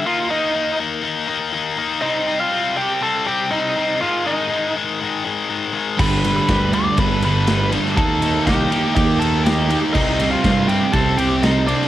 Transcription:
0.06 distorted electric guitar D#3 A#3 D#4, lead electric guitar F4 F5
0.30 distorted electric guitar D#3 A#3 D#4, lead electric guitar D#4 D#5
0.55 distorted electric guitar D#3 A#3 D#4
0.79 distorted electric guitar D#3 A#3 D#4
1.03 distorted electric guitar D#3 A#3 D#4
1.28 distorted electric guitar D#3 A#3 D#4
1.53 distorted electric guitar D#3 A#3 D#4
1.77 distorted electric guitar D#3 A#3 D#4
2.01 distorted electric guitar C3 G3 C4, lead electric guitar D#4 D#5
2.27 distorted electric guitar C3 G3 C4
2.39 lead electric guitar F4 F5
2.52 distorted electric guitar C3 G3 C4
2.76 distorted electric guitar C3 G3 C4, lead electric guitar G4 G5
3.01 distorted electric guitar C3 G3 C4, lead electric guitar A4 A5
3.26 distorted electric guitar C3 G3 C4, lead electric guitar G4 G5
3.51 distorted electric guitar C3 G3 C4, lead electric guitar D#4 D#5
3.77 distorted electric guitar C3 G3 C4
4.01 distorted electric guitar G#2 D#3 G#3, lead electric guitar F4 F5
4.25 distorted electric guitar G#2 D#3 G#3, lead electric guitar D#4 D#5
4.51 distorted electric guitar G#2 D#3 G#3
4.76 distorted electric guitar G#2 D#3 G#3
5.00 distorted electric guitar G#2 D#3 G#3
5.25 distorted electric guitar G#2 D#3 G#3
5.49 distorted electric guitar G#2 D#3 G#3
5.73 distorted electric guitar G#2 D#3 G#3
5.98 fingered electric bass G1, distorted electric guitar G2 D3 G3, lead electric guitar B4 B5, kick, crash
6.24 distorted electric guitar G2 D3 G3, snare, ride
6.36 lead electric guitar B4 B5
6.49 fingered electric bass D2, distorted electric guitar G2 D3 G3, kick, snare, ride
6.73 distorted electric guitar G2 D3 G3, lead electric guitar D5 D6, ride
6.98 fingered electric bass G1, distorted electric guitar G2 D3 G3, lead electric guitar B4 B5, kick, ride
7.22 distorted electric guitar G2 D3 G3, lead electric guitar B4 B5, ride
7.47 distorted electric guitar G2 D3 G3, snare, ride
7.72 distorted electric guitar G2 D3 G3, ride
7.86 snare
7.97 fingered electric bass D#2, distorted electric guitar D#3 A#3 D#4, lead electric guitar A4 A5, kick, ride
8.22 distorted electric guitar D#3 A#3 D#4, ride
8.46 fingered electric bass C2, distorted electric guitar D#3 A#3 D#4, lead electric guitar G4 G5, kick, snare, ride
8.70 distorted electric guitar D#3 A#3 D#4, ride
8.95 fingered electric bass D#2, distorted electric guitar D#3 A#3 D#4, lead electric guitar G4 G5, kick, ride
9.19 distorted electric guitar D#3 A#3 D#4, lead electric guitar A4 A5, ride
9.44 distorted electric guitar D#3 A#3 D#4, lead electric guitar G4 G5, snare, ride
9.70 distorted electric guitar D#3 A#3 D#4, ride
9.94 fingered electric bass C2, distorted electric guitar C3 G3 C4, lead electric guitar D#4 D#5, kick, crash
10.19 distorted electric guitar C3 G3 C4, snare, ride
10.31 lead electric guitar F4 F5
10.44 fingered electric bass G2, distorted electric guitar C3 G3 C4, kick, snare, ride
10.68 distorted electric guitar C3 G3 C4, lead electric guitar G4 G5, ride
10.93 fingered electric bass C2, distorted electric guitar C3 G3 C4, lead electric guitar A4 A5, kick, ride
11.18 distorted electric guitar C3 G3 C4, lead electric guitar G4 G5, ride
11.43 distorted electric guitar C3 G3 C4, lead electric guitar D#4 D#5, snare, ride
11.67 distorted electric guitar C3 G3 C4, lead electric guitar D4 D5, ride
11.81 snare

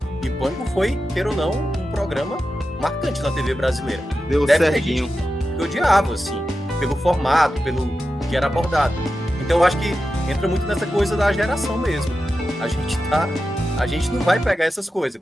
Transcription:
Already playing: clean electric guitar A4
0.01 clean electric guitar F3, kick, closed hi-hat
0.23 clean electric guitar D4 A4, kick, closed hi-hat
0.44 clean electric guitar F4, snare, closed hi-hat
0.66 picked electric bass B1, clean electric guitar B3 F4, kick, closed hi-hat
0.88 clean electric guitar D4, kick, closed hi-hat
1.10 picked electric bass B1, clean electric guitar F4, snare, closed hi-hat
1.30 picked electric bass D2, clean electric guitar D4 G4, snare, closed hi-hat
1.52 picked electric bass B1, clean electric guitar F4, closed hi-hat
1.74 picked electric bass A1, clean electric guitar E3 E5, kick, closed hi-hat
1.95 clean electric guitar C4, kick, closed hi-hat
2.16 clean electric guitar G4 C5, snare, closed hi-hat
2.38 picked electric bass A1, clean electric guitar A3, kick, closed hi-hat
2.60 clean electric guitar C4 C5, kick, closed hi-hat
2.81 clean electric guitar G4 D5, closed hi-hat
3.03 picked electric bass C2, clean electric guitar C4, snare, closed hi-hat
3.24 picked electric bass C2, clean electric guitar G4 C5, open hi-hat
3.45 picked electric bass D2, clean electric guitar F3 A4, kick, closed hi-hat
3.67 clean electric guitar A3 G4, kick, closed hi-hat
3.88 clean electric guitar E4, snare, closed hi-hat
4.10 picked electric bass D2, clean electric guitar F3 A4, kick, closed hi-hat
4.32 clean electric guitar A3, kick, closed hi-hat
4.54 picked electric bass F2, clean electric guitar E4, closed hi-hat
4.68 clean electric guitar G4
4.75 picked electric bass D2, clean electric guitar A3 F4, snare, closed hi-hat
4.97 picked electric bass B1, clean electric guitar E4, kick, open hi-hat
5.17 picked electric bass E2, clean electric guitar B3 G4, kick, closed hi-hat
5.40 clean electric guitar D4, kick, closed hi-hat
5.62 clean electric guitar G4 A4, snare, closed hi-hat
5.83 picked electric bass E2, clean electric guitar B3, kick, closed hi-hat
6.05 clean electric guitar D4 B4, kick, closed hi-hat
6.26 clean electric guitar G4, closed hi-hat
6.48 picked electric bass G2, clean electric guitar D4, snare, closed hi-hat
6.69 picked electric bass A1, clean electric guitar G4 B4, open hi-hat
6.91 picked electric bass B1, clean electric guitar F3, kick, closed hi-hat
7.12 clean electric guitar B3 A4, kick, closed hi-hat
7.34 clean electric guitar C4, snare, closed hi-hat
7.45 clean electric guitar D4
7.56 picked electric bass B1, clean electric guitar F3 G#4, kick, closed hi-hat
7.77 picked electric bass E2, clean electric guitar B3, kick, closed hi-hat
7.99 picked electric bass D2, clean electric guitar G#4, closed hi-hat
8.20 picked electric bass B1, clean electric guitar D4, snare
8.31 high tom
8.41 picked electric bass D2, clean electric guitar G#4 B4, mid tom
8.53 clean electric guitar D5, floor tom
8.62 picked electric bass A1, steel-string acoustic guitar A2 E3 G3 C4 E4, clean electric guitar E3 C5, analog synth pad A4 G5 C6, kick, crash
8.84 picked electric bass A1, clean electric guitar C4, kick, closed hi-hat
8.95 steel-string acoustic guitar A2 E3 G3 C4 E4, clean electric guitar A4
9.06 picked electric bass A2, clean electric guitar G4, snare, closed hi-hat
9.27 picked electric bass C2, steel-string acoustic guitar E3 G3 C4 E4, clean electric guitar C4, kick, closed hi-hat
9.49 clean electric guitar G4 A4, kick, closed hi-hat
9.70 picked electric bass C2, steel-string acoustic guitar A2 E3 G3 C4 E4, clean electric guitar D4, closed hi-hat
9.81 clean electric guitar E4
9.92 clean electric guitar F4 G4, snare, closed hi-hat
10.02 clean electric guitar G4
10.13 picked electric bass C2, steel-string acoustic guitar E3 G3 C4 E4, clean electric guitar C4, open hi-hat
10.34 picked electric bass D2, steel-string acoustic guitar D3 F3 A3, clean electric guitar F3 F4, analog synth pad D5 E5 E6, kick, closed hi-hat
10.56 picked electric bass D2, clean electric guitar F3, kick, closed hi-hat
10.68 steel-string acoustic guitar D3 F3 A3 E4
10.77 picked electric bass D3, clean electric guitar E4 F4, snare, closed hi-hat
10.99 picked electric bass D2, steel-string acoustic guitar D3 F3 A3 E4, clean electric guitar F3, kick, closed hi-hat
11.20 clean electric guitar E4 A4, kick, closed hi-hat
11.41 picked electric bass D2, steel-string acoustic guitar D3 F3 A3 E4, clean electric guitar A3, closed hi-hat
11.63 clean electric guitar E4 C5, snare, closed hi-hat
11.84 picked electric bass D2, steel-string acoustic guitar D3 F3 A3 E4, clean electric guitar F3 A4, kick, open hi-hat
11.98 clean electric guitar C5
12.06 picked electric bass E2, steel-string acoustic guitar E3 B3 D4 G4, clean electric guitar B3 B4, analog synth pad G5 E6, kick, closed hi-hat
12.28 picked electric bass E2, clean electric guitar B3, kick, closed hi-hat
12.38 steel-string acoustic guitar E3 B3 D4 G4, clean electric guitar A4
12.49 picked electric bass E3, clean electric guitar G4, snare, closed hi-hat
12.71 picked electric bass G2, steel-string acoustic guitar E3 B3 D4 G4, clean electric guitar B3, kick, closed hi-hat
12.93 clean electric guitar F4 A4, kick, closed hi-hat
13.04 clean electric guitar G4
13.13 picked electric bass G2, steel-string acoustic guitar E3 B3 D4 G4, clean electric guitar D4, snare, closed hi-hat
13.36 clean electric guitar G4, snare, closed hi-hat
13.57 picked electric bass A1, steel-string acoustic guitar E3 B3 D4 G4, clean electric guitar B3, open hi-hat
13.78 picked electric bass B1, steel-string acoustic guitar B2 F3 B3 D4, clean electric guitar F3 F4, analog synth pad B4 F5 D6, kick, closed hi-hat
14.00 picked electric bass B1, clean electric guitar B3, kick, closed hi-hat
14.11 steel-string acoustic guitar B2 F3 B3 D4
14.21 picked electric bass B2, clean electric guitar F4, snare, closed hi-hat
14.42 picked electric bass B1, steel-string acoustic guitar B2 F3 B3 D4, clean electric guitar B3, kick, closed hi-hat

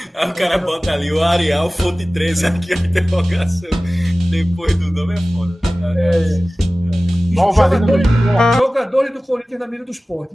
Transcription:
0.35 open hi-hat
0.83 upright bass F2, closed hi-hat
1.16 open hi-hat
1.31 open hi-hat
1.78 upright bass F2, cross-stick, closed hi-hat
2.28 open hi-hat
2.75 upright bass F2, closed hi-hat
3.08 open hi-hat
3.24 open hi-hat
3.72 upright bass F2, cross-stick, closed hi-hat
4.05 open hi-hat
4.20 open hi-hat
4.67 upright bass F2, closed hi-hat
5.16 open hi-hat
5.63 upright bass F2, cross-stick, closed hi-hat
6.12 open hi-hat
6.59 upright bass F2, closed hi-hat
6.93 open hi-hat
7.08 open hi-hat
7.56 upright bass F2
7.73 high tom
7.88 high tom
8.04 upright bass A#1, kick, crash
8.39 tenor saxophone A#3
8.52 tenor saxophone C4, closed hi-hat

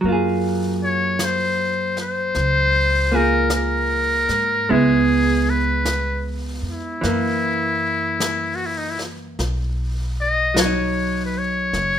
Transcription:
0.01 upright bass F#2, hollow-body jazz guitar F#3, brush sweep
0.05 hollow-body jazz guitar A#3 F4
0.12 hollow-body jazz guitar G#4
0.84 muted trumpet C#5
1.19 brush sweep, snare, hi-hat pedal
1.25 muted trumpet C5
1.97 snare
2.01 muted trumpet C5
2.35 upright bass C#2, brush sweep, snare
3.12 hollow-body jazz guitar A#3 F4 G#4
3.16 muted trumpet A#4
3.50 brush sweep, snare, hi-hat pedal
3.56 muted trumpet A#4
4.29 upright bass G#2, snare
4.68 upright bass C#2, hollow-body jazz guitar G#3 B3 E4, muted trumpet G#4, brush sweep
5.50 muted trumpet B4
5.85 brush sweep, snare, hi-hat pedal
6.62 upright bass F2
6.70 muted trumpet E4
7.01 upright bass F#2, hollow-body jazz guitar E3 A#3, brush sweep, snare
8.20 brush sweep, snare, hi-hat pedal
8.55 muted trumpet F#4
8.66 muted trumpet E4
8.77 muted trumpet D#4
8.90 muted trumpet E4
8.99 snare
9.39 upright bass B1, brush sweep, snare
10.20 muted trumpet D#5
10.54 hollow-body jazz guitar F#3, brush sweep, snare, hi-hat pedal
10.59 muted trumpet C#5
10.66 hollow-body jazz guitar D#4
11.26 muted trumpet B4
11.38 muted trumpet C#5
11.73 upright bass F#1, brush sweep, snare

